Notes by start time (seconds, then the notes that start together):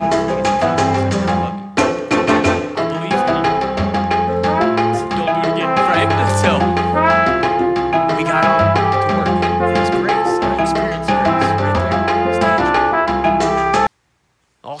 Already playing: C2
0.11 G2 E3 E4 E5, cowbell, high conga, maracas
0.28 G3 G4 C5, high conga, low agogo, maracas
0.45 cowbell, high conga, low agogo, claves, maracas
0.61 G2 E3 B3 E4 E5, cowbell, high conga, low agogo, maracas
0.78 E3 G3 C4, cowbell, high conga, low conga, low agogo, claves, maracas
0.94 G3 G4 C5, cowbell, high conga, low conga, maracas
1.11 F2 D3 E3 G3 G4 C5, cowbell, high conga, low agogo, maracas
1.28 F3 F4 F5, cowbell, high conga, low agogo, maracas
1.77 F2 C3 F3 A3 C4 F4 A4, cowbell, low conga, high timbale, claves, maracas
2.11 F2 C3 F3 A3 C4 F4 A4, cowbell, low conga, high timbale, claves, maracas
2.27 F2 C3 F3 A3 C4 F4 A4, cowbell, low conga, high timbale, claves, maracas
2.44 F2 C3 F3 A3 C4 F4 A4, cowbell, low conga, high timbale, claves, maracas
2.77 E3 E4 E5, cowbell, high conga
2.94 high conga, low agogo
3.10 G3 B3 G4 C5, cowbell, high conga, low agogo, claves
3.27 C2 E3 E4 E5, cowbell, high conga, low agogo
3.44 C4, cowbell, high conga, low conga, low agogo, claves
3.61 G3 G4 C5, cowbell, high conga
3.77 F2, cowbell, high conga, low timbale, low agogo
3.94 F3 F4 F5, cowbell, high conga, low agogo
4.11 cowbell, high conga, low agogo, claves
4.27 A3 A4 C5, high conga
4.44 E4, cowbell, high conga, low agogo
4.60 A2 F3 F4 F5, cowbell, high conga
4.77 F4, cowbell, high conga, low agogo, claves
4.93 D2 F3 F4 F5, high conga
5.10 C2, cowbell, high conga, low agogo
5.27 E3 E4 E5, low agogo, claves
5.44 E3 E4 E5, cowbell, high conga
5.60 C4, high conga, low agogo
5.76 G3 G4 C5, cowbell, high conga, low agogo, claves
5.93 G2 E3 E4 E5, cowbell, high conga, low agogo
6.10 D4, cowbell, high conga, low conga, low agogo, claves
6.27 G3 G4 C5, cowbell, high conga, low conga
6.43 F2, cowbell, high conga, low timbale, low agogo
6.60 F3 F4 F5, cowbell, high conga, low agogo
6.77 cowbell, high conga, low agogo, claves
6.93 A3 E4 A4 C5, high conga
7.10 cowbell, high conga, low agogo
7.26 C2 F3 F4 F5, cowbell, low conga
7.43 F4, cowbell, low conga, low agogo, claves
7.59 F3 F4 F5, low conga
7.76 C2, cowbell, low conga, low agogo
7.93 E3 E4 E5, low conga, low agogo, claves
8.09 E3 E4 E5, cowbell, high conga
8.26 E4, high conga, low agogo
8.43 G3 G4 C5, cowbell, high conga, low agogo, claves
8.59 G2 E3 E4 E5, cowbell, high conga, low agogo
8.76 G4, cowbell, high conga, low conga, low agogo, claves
8.92 G3 G4 C5, cowbell, high conga, low conga
9.09 F2, cowbell, high conga, low timbale, low agogo
9.26 F3 F4 F5, cowbell, high conga, low agogo
9.42 cowbell, low agogo, claves
9.59 A3 F4 A4 C5, high conga
9.75 cowbell, high conga, low agogo
9.92 C2 F3 F4 F5, cowbell, high conga
10.09 A4, cowbell, high conga, low agogo, claves
10.25 B1 F3 F4 F5, high conga
10.42 C2, cowbell, high conga, low timbale, low agogo
10.58 E3 E4 E5, high conga, low agogo, claves
10.75 E3 E4 E5, cowbell, high conga
10.92 high conga, low agogo
11.08 G3 D4 G4 C5, cowbell, high conga, low agogo, claves
11.25 G2 E3 C4 E4 E5, cowbell, high conga, low agogo
11.41 cowbell, high conga, low conga, low agogo, claves
11.58 G3 D4 G4 C5, cowbell, high conga, low conga
11.74 F2 E4, cowbell, high conga, low timbale, low agogo
11.91 F3 F4 F5, cowbell, high conga, low agogo
12.08 F4, cowbell, high conga, low agogo, claves
12.25 A3 A4 C5, high conga
12.41 E4, cowbell, high conga, low agogo
12.58 C2 F3 D4 F4 F5, cowbell, high conga
12.74 cowbell, high conga, low agogo, claves
12.91 B1 F3 E4 F4 F5, high conga
13.07 C2 F4, cowbell, high conga, low agogo
13.24 E3 E4 E5, high conga, low agogo, claves
13.40 E3 E4 G4 E5, cowbell, high conga, maracas
13.57 high conga, low agogo, maracas
13.73 G3 G4 A4 C5, cowbell, high conga, low agogo, claves, maracas